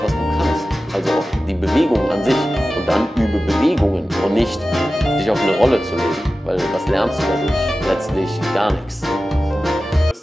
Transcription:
0.00 0.11 G#2 medium
0.08 0.49 D#2 medium
0.08 0.67 A#4 medium
0.08 kick medium
0.12 0.69 G2 medium
0.41 0.55 A#3 medium
0.41 0.55 D#4 medium
0.41 0.55 G4 medium
0.41 snare medium
0.56 snare soft
0.70 1.11 A#1 medium
0.70 kick medium
0.70 snare soft
0.88 snare soft
1.05 1.18 A#3 medium
1.05 1.18 D#4 medium
1.05 1.18 G4 medium
1.05 snare medium
1.19 snare soft
1.33 1.73 D#2 medium
1.33 kick medium
1.66 1.93 G2 medium
1.66 1.79 A#3 medium
1.66 1.79 D#4 soft
1.66 1.80 G4 medium
1.66 1.93 A#4 medium
1.66 snare medium
1.94 2.35 A#1 medium
1.94 2.11 G2 medium
1.94 2.12 C5 medium
1.94 kick medium
2.10 2.27 C3 medium
2.10 2.27 D#5 medium
2.26 2.57 D3 medium
2.26 2.42 A#3 medium
2.26 2.41 D#4 medium
2.26 2.42 G4 medium
2.26 2.56 F5 medium
2.26 snare medium
2.54 2.96 D#2 medium
2.54 2.70 C3 medium
2.54 2.72 D#5 loud
2.54 kick medium
2.69 2.85 A#2 medium
2.69 2.88 D5 medium
2.85 2.99 G#2 medium
2.85 3.01 C5 medium
2.85 snare medium
2.89 3.02 C4 medium
2.89 3.02 D#4 medium
2.89 3.02 G#4 medium
3.15 3.60 D#2 medium
3.15 3.57 D#2 medium
3.15 3.60 G#4 medium
3.15 kick medium
3.48 3.62 C4 medium
3.48 3.63 D#4 medium
3.48 3.63 G#4 medium
3.48 snare medium
3.78 4.18 F2 medium
3.78 kick medium
4.10 4.44 G2 medium
4.10 4.24 C4 medium
4.10 4.24 F4 medium
4.10 4.25 G#4 medium
4.10 4.43 A#4 medium
4.10 snare medium
4.39 4.79 F2 medium
4.39 4.58 G#2 medium
4.39 4.57 C5 medium
4.39 kick medium
4.60 4.78 C3 medium
4.60 4.78 D#5 medium
4.72 4.85 C4 medium
4.72 4.86 F4 medium
4.72 4.86 G#4 medium
4.72 4.89 F5 medium
4.72 snare medium
4.76 4.89 D3 medium
4.90 5.03 C3 medium
4.90 5.02 D#5 medium
5.01 5.41 A#1 medium
5.01 5.18 D3 medium
5.01 kick medium
5.05 5.19 F5 loud
5.33 5.47 D4 medium
5.33 5.47 F4 medium
5.33 5.47 A#4 medium
5.33 snare medium
5.38 5.53 D3 medium
5.38 5.54 F5 medium
5.51 5.68 C3 medium
5.51 5.68 D#5 medium
5.63 6.04 F2 medium
5.63 6.13 A#2 medium
5.63 6.13 D5 medium
5.63 kick medium
5.63 snare soft
5.96 6.10 D4 medium
5.96 6.09 F4 medium
5.96 6.10 A#4 medium
5.96 snare medium
6.11 snare medium
6.25 6.66 G1 medium
6.25 kick medium
6.57 6.87 G2 medium
6.57 6.72 D4 medium
6.57 6.72 G4 medium
6.57 6.72 A#4 medium
6.57 6.92 A#4 medium
6.57 snare medium
6.72 snare soft
6.87 7.27 D2 medium
6.87 7.05 G2 medium
6.87 7.08 C5 medium
6.87 kick medium
7.03 7.24 C3 medium
7.03 7.25 D#5 medium
7.18 7.50 D3 medium
7.18 7.33 D4 medium
7.18 7.33 G4 medium
7.18 7.33 A#4 medium
7.18 snare medium
7.24 7.50 F5 medium
7.34 snare soft
7.48 7.88 F1 medium
7.48 7.71 C3 medium
7.48 7.70 D#5 loud
7.48 kick medium
7.68 7.83 A#2 medium
7.68 7.83 D5 medium
7.81 7.94 C4 medium
7.81 7.94 F4 medium
7.81 7.94 A4 medium
7.81 8.10 C5 medium
7.81 snare medium
7.86 8.10 A2 medium
8.09 8.49 A1 medium
8.09 kick medium
8.14 8.56 F2 medium
8.14 8.55 A4 medium
8.41 8.55 C4 medium
8.41 8.55 F4 medium
8.41 8.55 A4 medium
8.41 snare medium
8.70 9.10 A#1 medium
8.70 kick medium
9.02 9.16 D4 medium
9.02 9.16 F4 medium
9.02 9.16 A#4 medium
9.02 snare medium
9.07 9.55 G2 medium
9.07 9.52 A#4 medium
9.31 9.71 D2 medium
9.31 kick medium
9.50 9.83 G#2 medium
9.50 9.83 C5 medium
9.64 9.77 D4 medium
9.64 9.77 F4 medium
9.64 9.77 A#4 medium
9.64 snare medium
9.81 9.94 A#2 medium
9.81 9.93 D5 medium
9.92 10.11 D#2 medium
9.92 10.11 D#5 loud
9.92 kick medium
9.92 snare soft
9.96 10.11 A#2 medium

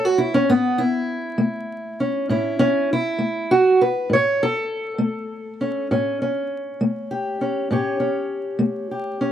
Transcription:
0.00 0.12 A3 medium
0.00 0.34 C#4 soft
0.05 0.19 F#4 medium
0.18 0.33 E4 medium
0.34 0.49 C#4 medium
0.49 1.03 A2 medium
0.49 0.79 B3 medium
0.78 1.99 E4 medium
1.38 1.92 A3 medium
2.00 2.30 C#4 soft
2.29 2.83 A2 medium
2.29 2.59 C#4 soft
2.29 2.92 E4 medium
2.59 2.89 C#4 loud
2.93 3.51 E4 medium
3.19 3.73 A3 medium
3.51 3.80 F#4 medium
3.81 4.10 B4 medium
4.10 4.63 A2 medium
4.10 4.41 C#5 medium
4.43 6.21 A4 loud
4.98 5.53 A3 medium
5.61 5.86 C#4 soft
5.91 6.44 A2 medium
5.91 6.20 C#4 soft
6.22 7.40 C#4 soft
6.81 7.34 A3 medium
7.11 7.70 G4 soft
7.41 7.70 C#4 soft
7.71 8.24 A2 medium
7.71 7.99 C#4 soft
7.71 8.90 G4 soft
7.71 9.31 C#5 soft
8.00 9.19 C#4 soft
8.59 9.12 A3 medium
8.91 9.31 G4 soft
9.21 9.31 C#4 soft

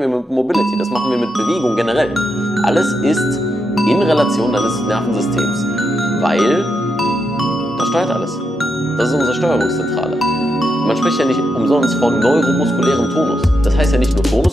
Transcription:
0.54 6.95 B2 medium
0.54 0.74 G#3 medium
0.54 6.95 G#3 medium
0.54 10.18 A#3 medium
0.54 10.18 C#4 medium
0.54 3.74 F#4 medium
0.54 0.93 B5 medium
0.75 0.94 G#3 medium
0.95 1.34 G#3 medium
0.95 1.33 C#6 medium
1.35 2.15 G#3 medium
1.35 1.73 D#6 medium
2.16 2.35 G#3 medium
2.16 2.54 F6 loud
2.36 2.56 G#3 medium
2.57 2.95 G#3 medium
2.57 2.76 F#6 medium
2.77 3.15 F6 medium
2.97 3.76 G#3 medium
3.17 3.36 F#6 medium
3.77 3.96 G#3 loud
3.77 6.96 F4 medium
3.77 4.15 B5 medium
3.97 4.16 G#3 medium
4.17 4.56 G#3 medium
4.17 4.55 C#6 medium
4.57 5.36 G#3 medium
4.57 4.95 D#6 medium
5.37 5.57 G#3 medium
5.37 5.76 F6 loud
5.58 5.77 G#3 medium
5.78 6.17 G#3 medium
5.78 5.97 F#6 medium
5.98 6.36 F6 medium
6.18 6.99 G#3 medium
6.39 6.96 D#6 medium
6.99 7.18 D#3 medium
6.99 10.18 D#3 medium
6.99 10.18 F#4 medium
6.99 7.37 B5 medium
7.19 7.38 D#3 medium
7.39 7.78 D#3 medium
7.39 7.77 C#6 medium
7.79 8.59 D#3 medium
7.79 8.18 D#6 medium
8.60 8.80 D#3 medium
8.60 8.98 F6 loud
8.81 9.00 D#3 medium
9.00 9.40 D#3 medium
9.00 9.20 F#6 medium
9.20 9.58 F6 medium
9.41 10.21 D#3 medium
9.61 9.80 F#6 medium
10.21 13.40 F3 medium
10.21 10.40 A#3 medium
10.21 13.40 A#3 medium
10.21 13.40 C#4 medium
10.21 13.40 G#4 medium
10.21 10.59 B5 loud
10.42 10.60 A#3 medium
10.61 11.01 A#3 medium
10.61 11.00 C#6 medium
11.02 11.80 A#3 medium
11.02 11.40 D#6 medium
11.82 12.01 A#3 medium
11.82 12.21 F6 loud
12.02 12.21 A#3 medium
12.22 12.62 A#3 medium
12.22 12.42 F#6 medium
12.42 12.81 F6 medium
12.63 13.44 A#3 medium
12.83 13.40 D#6 medium
13.44 14.40 G#1 loud
13.44 14.49 F#3 medium
13.44 14.49 B3 medium
13.44 14.49 C#4 medium
13.44 14.49 A#4 medium
13.44 kick loud
13.44 closed hi-hat medium
13.64 closed hi-hat medium
13.84 closed hi-hat medium
14.04 closed hi-hat medium
14.11 closed hi-hat medium
14.17 closed hi-hat soft
14.24 snare loud
14.24 closed hi-hat medium
14.44 14.49 G#1 loud
14.44 kick loud
14.44 closed hi-hat medium

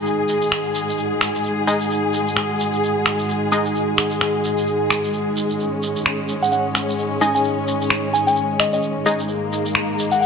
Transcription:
0.00 10.25 G#2 medium
0.00 1.65 G#3 medium
0.00 10.25 G#3 medium
0.00 1.65 D#4 medium
0.00 10.25 D#4 medium
0.00 1.65 G#4 medium
0.00 5.58 G#4 medium
0.00 10.25 G#4 medium
0.00 1.65 D#5 medium
0.00 5.96 F#5 medium
0.06 shekere soft
0.29 shekere medium
0.42 shekere soft
0.51 finger snap medium
0.51 shekere soft
0.75 shekere medium
0.89 shekere soft
0.98 shekere soft
1.21 finger snap medium
1.21 shekere medium
1.35 shekere soft
1.44 shekere soft
1.67 3.50 G#3 medium
1.67 3.50 D#4 medium
1.67 3.50 G#4 medium
1.67 3.50 D#5 medium
1.67 shekere medium
1.81 shekere soft
1.90 shekere soft
2.14 shekere medium
2.27 shekere soft
2.37 finger snap medium
2.37 shekere soft
2.60 shekere medium
2.73 shekere soft
2.83 shekere soft
3.06 finger snap medium
3.06 shekere medium
3.19 shekere soft
3.29 shekere soft
3.52 5.34 G#3 medium
3.52 5.34 D#4 medium
3.52 5.34 G#4 medium
3.52 5.34 D#5 medium
3.52 shekere medium
3.65 shekere soft
3.75 shekere soft
3.98 finger snap medium
3.98 shekere medium
4.11 shekere soft
4.21 finger snap medium
4.21 shekere soft
4.45 shekere medium
4.58 shekere soft
4.67 shekere soft
4.90 finger snap medium
4.90 shekere medium
5.04 shekere soft
5.13 shekere soft
5.37 shekere medium
5.50 shekere soft
5.60 9.28 C#4 medium
5.60 shekere soft
5.83 shekere medium
5.93 10.25 D#5 medium
5.93 shekere medium
6.06 finger snap medium
6.06 shekere soft
6.29 shekere medium
6.42 6.49 F#5 medium
6.42 shekere soft
6.52 6.61 F#5 medium
6.52 shekere soft
6.75 finger snap medium
6.75 shekere medium
6.89 shekere soft
6.98 shekere soft
7.21 9.04 G#3 medium
7.21 9.04 D#4 medium
7.21 9.04 G#4 medium
7.21 9.04 D#5 medium
7.21 7.30 G#5 medium
7.21 shekere medium
7.35 7.41 G#5 medium
7.35 shekere soft
7.44 shekere soft
7.68 shekere medium
7.82 shekere soft
7.90 finger snap medium
7.90 shekere soft
8.13 8.24 G#5 medium
8.13 shekere medium
8.27 8.43 G#5 medium
8.27 shekere medium
8.36 shekere soft
8.60 8.68 D#5 medium
8.60 finger snap medium
8.60 shekere medium
8.73 8.79 D#5 medium
8.73 shekere soft
8.83 shekere soft
9.06 10.25 G#3 medium
9.06 10.25 D#4 medium
9.06 10.25 G#4 medium
9.06 10.25 D#5 medium
9.06 shekere medium
9.20 shekere medium
9.28 10.25 A#3 medium
9.28 shekere soft
9.53 shekere medium
9.66 shekere medium
9.75 finger snap medium
9.75 shekere soft
9.99 shekere medium
10.12 10.18 F#5 medium
10.12 shekere soft
10.21 10.25 F#5 medium

